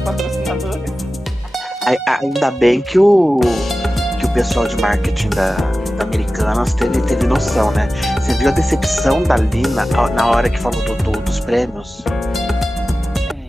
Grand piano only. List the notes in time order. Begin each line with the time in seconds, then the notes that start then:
Already playing: C3 C4 D#4 A#4 D#5
3.41 A#3 F4 G#4 C5
3.45 C#5
5.57 A3 E4 G4 B4
5.61 C5
6.82 C4 A4
6.94 D4 B4
7.09 E4 C5
7.21 F#4 D5
7.36 G4 E5
7.46 C3 C4 D#4 A#4
7.51 D5
9.64 C3 C4 D#4 A#4 C5
9.90 F#3 C#4 G#4 A4
9.94 E5
12.06 A#3 F4 G#4 C5
12.10 C#5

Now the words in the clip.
patrocinadores. Ai- Ainda bem que o, que o pessoal de marketing da, da Americanas teve, teve noção, né? Você viu a decepção da Lina na hora que falou do- do- dos prêmios? É,